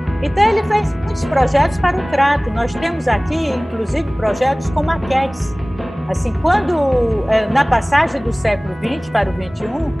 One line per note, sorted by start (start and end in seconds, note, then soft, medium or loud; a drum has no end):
0.06 0.62 E2 loud
0.06 0.35 E3 medium
0.06 0.36 G#3 medium
0.06 0.36 B3 medium
0.06 0.27 B3 medium
0.06 0.36 D#4 medium
0.06 0.26 E4 medium
0.06 0.46 G#4 loud
0.06 0.34 G#4 medium
0.06 1.19 B5 loud
0.06 kick loud
0.06 hi-hat pedal medium
0.06 ride medium
0.06 tambourine soft
0.26 0.46 D#4 medium
0.26 0.46 F#4 medium
0.26 kick medium
0.26 ride medium
0.26 tambourine medium
0.35 0.63 B3 soft
0.35 0.64 D#4 medium
0.35 0.64 G#4 medium
0.44 0.82 E4 medium
0.44 0.84 F#4 medium
0.44 0.81 G#4 medium
0.44 snare loud
0.44 ride medium
0.44 tambourine medium
0.63 0.88 D#2 loud
0.63 0.81 E3 medium
0.63 0.82 G#3 medium
0.63 0.82 B3 medium
0.63 0.83 D#4 loud
0.63 0.83 G#4 medium
0.63 ride medium
0.63 tambourine soft
0.82 1.11 E3 medium
0.82 1.12 G#3 medium
0.82 1.12 B3 medium
0.82 1.12 D#4 medium
0.82 1.03 D#4 medium
0.82 1.40 E4 medium
0.82 1.02 F#4 medium
0.82 1.10 G#4 loud
0.82 kick medium
0.82 ride medium
0.82 tambourine medium
1.02 1.19 E2 medium
1.02 1.21 E4 medium
1.02 1.21 G#4 medium
1.02 kick loud
1.02 ride medium
1.02 tambourine medium
1.11 1.32 B3 soft
1.11 1.30 D#4 medium
1.11 1.29 G#4 medium
1.20 1.37 D#2 medium
1.20 1.39 G#4 medium
1.20 1.40 B4 medium
1.20 1.56 B5 medium
1.20 snare loud
1.20 ride medium
1.20 tambourine loud
1.30 1.60 B3 medium
1.30 1.60 D#4 medium
1.30 1.59 G#4 medium
1.40 1.57 D#2 medium
1.40 1.60 E4 medium
1.40 1.49 F#4 medium
1.40 1.59 G#4 medium
1.40 kick loud
1.40 open hi-hat medium
1.40 ride medium
1.40 tambourine soft
1.59 2.89 E2 loud
1.59 1.78 F#3 medium
1.59 1.78 B3 medium
1.59 1.87 D#4 medium
1.59 1.79 D#4 medium
1.59 1.86 F#4 medium
1.59 1.95 G#4 loud
1.59 1.79 G#4 medium
1.59 1.99 B5 medium
1.59 kick loud
1.59 ride medium
1.59 tambourine soft
1.78 1.96 E3 medium
1.78 1.97 F#3 medium
1.78 1.97 B3 medium
1.78 1.98 D#4 medium
1.78 1.98 G#4 medium
1.78 kick medium
1.78 ride medium
1.78 tambourine medium
1.88 1.98 C#4 medium
1.88 1.98 E4 medium
1.96 2.38 E3 medium
1.96 2.34 F#3 medium
1.96 2.36 B3 medium
1.96 2.34 D#4 medium
1.96 2.37 D#4 medium
1.96 2.33 F#4 medium
1.96 2.38 G#4 medium
1.96 2.32 B4 loud
1.96 3.15 G#5 medium
1.96 snare loud
1.96 ride medium
1.96 tambourine medium
2.17 ride medium
2.34 2.53 F#3 medium
2.34 2.54 B3 medium
2.34 2.90 D#4 medium
2.34 2.55 D#4 medium
2.34 2.70 G#4 medium
2.34 2.89 G#4 medium
2.34 kick medium
2.34 ride medium
2.34 tambourine medium
2.38 2.55 G#4 medium
2.54 2.83 E3 medium
2.54 2.83 F#3 medium
2.54 2.83 B3 medium
2.54 2.84 D#4 medium
2.54 2.82 G#4 medium
2.54 kick medium
2.54 ride medium
2.54 tambourine medium
2.72 3.12 G#4 loud
2.72 snare loud
2.72 ride medium
2.72 tambourine loud
2.85 3.11 B3 soft
2.85 3.12 D#4 medium
2.93 3.09 D#2 loud
2.93 3.12 D#4 medium
2.93 3.11 F#4 medium
2.93 ride medium
2.93 tambourine medium
3.11 4.41 E2 loud
3.11 3.30 G#3 medium
3.11 3.31 B3 medium
3.11 3.39 D#4 medium
3.11 3.31 D#4 medium
3.11 3.31 F#4 medium
3.11 3.39 F#4 medium
3.11 3.32 G#4 medium
3.11 3.90 B5 loud
3.11 kick loud
3.11 ride medium
3.11 tambourine soft
3.30 3.49 E3 medium
3.30 3.49 G#3 medium
3.30 3.50 B3 medium
3.30 3.51 D#4 medium
3.30 3.87 E4 medium
3.30 3.50 G#4 medium
3.30 ride medium
3.30 tambourine medium
3.41 3.50 C#4 medium
3.41 3.50 E4 medium
3.49 3.88 E3 medium
3.49 3.87 G#3 medium
3.49 3.89 B3 medium
3.49 3.86 F#4 medium
3.49 3.89 G#4 medium
3.49 3.86 D#5 medium
3.49 snare loud
3.49 ride medium
3.49 tambourine medium
3.70 snare soft
3.70 ride medium
3.88 4.06 G#3 medium
3.88 4.06 B3 medium
3.88 4.06 D#4 medium
3.88 4.25 E4 medium
3.88 4.24 G#4 medium
3.88 4.60 D#6 loud
3.88 kick medium
3.88 ride medium
3.88 tambourine medium
3.92 4.07 G#4 medium
4.06 4.35 E3 medium
4.06 4.35 G#3 medium
4.06 4.35 B3 medium
4.06 4.34 D#4 loud
4.06 4.33 G#4 medium
4.06 kick medium
4.06 ride medium
4.06 tambourine medium
4.26 4.45 G#4 medium
4.26 4.45 B4 medium
4.26 snare loud
4.26 ride medium
4.26 tambourine loud
4.34 4.64 B3 soft
4.34 4.64 D#4 medium
4.34 4.63 G#4 medium
4.45 4.61 D#2 medium
4.45 4.65 E4 medium
4.45 4.64 G#4 medium
4.45 ride medium
4.45 tambourine medium
4.64 5.93 E2 loud
4.64 4.82 F#3 medium
4.64 4.82 B3 medium
4.64 4.91 D#4 medium
4.64 4.83 D#4 medium
4.64 4.91 F#4 loud
4.64 4.83 A4 medium
4.64 5.03 C#6 loud
4.64 kick loud
4.64 ride medium
4.82 4.99 E3 medium
4.82 5.01 F#3 medium
4.82 5.01 B3 medium
4.82 5.01 D#4 loud
4.82 5.02 A4 medium
4.82 kick medium
4.82 ride medium
4.82 tambourine medium
4.93 5.02 C#4 medium
4.93 5.02 E4 medium
5.01 5.42 E3 medium
5.01 5.38 F#3 loud
5.01 5.40 B3 loud
5.01 5.41 D#4 medium
5.01 5.38 D#4 medium
5.01 5.38 F#4 medium
5.01 5.40 A4 loud
5.01 5.11 B5 loud
5.01 snare loud
5.01 ride medium
5.01 tambourine medium
5.22 5.75 D#6 loud
5.22 snare soft
5.22 ride medium
5.22 tambourine soft
5.39 5.58 F#3 medium
5.39 5.59 B3 medium
5.39 5.94 D#4 medium
5.39 5.59 D#4 medium
5.39 5.94 G#4 medium
5.39 5.60 A4 medium
5.39 kick medium
5.39 ride medium
5.39 tambourine medium
5.58 5.87 E3 medium
5.58 5.87 F#3 medium
5.58 5.88 B3 medium
5.58 5.87 D#4 medium
5.58 5.85 A4 medium
5.58 kick medium
5.58 ride medium
5.58 tambourine medium
5.76 6.14 C#6 medium
5.76 snare loud
5.76 ride medium
5.76 tambourine loud
5.87 6.14 B3 soft
5.87 6.15 D#4 soft
5.87 6.16 A4 medium
5.97 6.13 D#2 medium
5.97 6.16 D#4 medium
5.97 6.15 F#4 medium
5.97 ride soft
5.97 tambourine medium
6.14 7.45 E2 loud
6.14 6.34 G#3 medium
6.14 6.35 B3 medium
6.14 6.35 D#4 medium
6.14 6.43 D#4 medium
6.14 6.43 F#4 medium
6.14 6.36 G#4 medium
6.14 6.55 B5 medium
6.14 kick loud
6.14 ride medium
6.34 6.52 E3 medium
6.34 6.53 G#3 medium
6.34 6.54 B3 medium
6.34 6.54 D#4 loud
6.34 6.54 G#4 medium
6.34 kick medium
6.34 ride medium
6.34 tambourine medium
6.44 6.54 C#4 medium
6.44 6.54 E4 medium
6.53 6.97 E3 medium
6.53 6.91 G#3 medium
6.53 6.92 B3 loud
6.53 6.90 D#4 medium
6.53 6.92 D#4 medium
6.53 6.90 F#4 medium
6.53 6.94 G#4 medium
6.53 6.72 D#6 loud
6.53 snare loud
6.53 ride medium
6.53 tambourine medium
6.73 6.93 C#6 loud
6.73 ride medium
6.73 tambourine soft
6.91 7.08 G#3 medium
6.91 7.09 B3 medium
6.91 7.10 D#4 medium
6.91 7.29 E4 medium
6.91 7.28 G#4 medium
6.91 7.10 G#4 medium
6.91 7.30 B5 medium
6.91 kick medium
6.91 ride medium
6.91 tambourine medium
7.09 7.39 E3 medium
7.09 7.39 G#3 medium
7.09 7.39 B3 medium
7.09 7.39 D#4 medium
7.09 7.37 G#4 medium
7.09 kick loud
7.09 ride medium
7.09 tambourine medium
7.29 7.48 G#4 medium
7.29 7.49 B4 medium
7.29 7.67 B5 medium
7.29 snare medium
7.29 tambourine loud
7.38 7.67 B3 soft
7.38 7.69 D#4 soft
7.38 7.68 G#4 medium
7.49 7.65 D#2 medium
7.49 7.68 E4 medium
7.49 7.69 E4 medium
7.49 7.67 G#4 medium
7.49 snare medium
7.58 snare medium
7.67 7.93 E2 medium
7.67 7.97 F#3 medium
7.67 7.97 B3 medium
7.67 7.88 E4 medium
7.67 7.97 E4 medium
7.67 8.09 E4 medium
7.67 7.87 G#4 medium
7.67 7.95 G#4 medium
7.67 kick medium
7.67 closed hi-hat medium
7.87 8.24 D#4 soft
7.87 8.24 F#4 medium
7.87 closed hi-hat medium
7.96 8.05 A1 medium
7.96 8.15 B3 soft
7.96 8.14 E4 soft
7.96 8.13 G#4 soft
8.06 8.23 B1 medium
8.06 8.47 F#4 medium
8.06 snare medium
8.06 closed hi-hat medium
8.15 8.46 E3 medium
8.15 8.43 F#3 medium
8.15 8.44 B3 medium
8.15 8.45 E4 medium
8.15 8.44 G#4 medium
8.25 8.42 C#2 medium
8.25 8.63 E4 soft
8.25 8.62 G#4 medium
8.25 kick medium
8.25 snare soft
8.25 closed hi-hat medium
8.44 8.61 B1 medium
8.44 8.73 F#3 medium
8.44 8.74 B3 medium
8.44 8.74 E4 medium
8.44 8.68 G#4 medium
8.44 8.71 G#4 medium
8.44 kick medium
8.44 closed hi-hat medium
8.63 8.80 D#2 medium
8.63 8.84 D#4 soft
8.63 8.84 F#4 medium
8.63 9.23 B4 medium
8.63 closed hi-hat medium
8.73 8.94 B3 soft
8.73 8.93 E4 soft
8.73 8.91 G#4 soft
8.83 8.99 E2 medium
8.83 9.04 E4 medium
8.83 9.03 G#4 medium
8.83 snare loud
8.83 closed hi-hat medium
8.92 9.22 E4 soft
8.92 9.22 G#4 soft
9.02 9.19 D#2 medium
9.02 9.23 D#4 soft
9.02 9.22 F#4 medium
9.02 closed hi-hat soft
9.21 9.46 E2 loud
9.21 9.51 F#3 medium
9.21 9.51 B3 medium
9.21 9.51 E4 medium
9.21 9.42 E4 medium
9.21 9.42 G#4 medium
9.21 9.49 G#4 medium
9.21 9.43 B4 medium
9.21 kick loud
9.21 closed hi-hat medium
9.42 9.99 E4 medium
9.42 9.78 F#4 medium
9.42 9.78 D#5 medium
9.42 closed hi-hat medium
9.50 9.59 A1 medium
9.50 9.70 B3 soft
9.50 9.69 E4 soft
9.50 9.69 G#4 soft
9.60 9.77 B1 medium
9.60 snare loud
9.60 closed hi-hat medium
9.70 10.00 E3 medium
9.70 9.97 F#3 medium
9.70 9.98 B3 medium
9.70 9.99 E4 medium
9.70 9.99 G#4 medium
9.80 9.96 C#2 medium
9.80 10.00 E4 soft
9.80 10.00 G#4 medium
9.80 kick medium
9.80 closed hi-hat medium